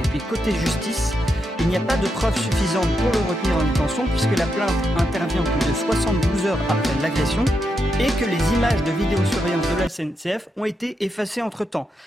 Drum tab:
CC |----------------|x---------------|----------------|----------------|
HH |xxxxxxxxxx-xxxxx|xxxxxxxxxx-xxxox|xxxxxxxxxx-xxxox|xxxxxxxxxx-xxxox|
SD |----o-----o-oo-o|----o-------o---|----o-------o---|----o-------o---|
BD |o-------o-------|o-------o-------|o-------o-------|o-------o-------|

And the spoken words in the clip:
Et puis côté justice, il n'y a pas de preuves suffisantes pour le retenir en détention puisque la plainte intervient plus de 72 heures après l'agression et que les images de vidéosurveillance de la SNCF ont été effacées entre-temps.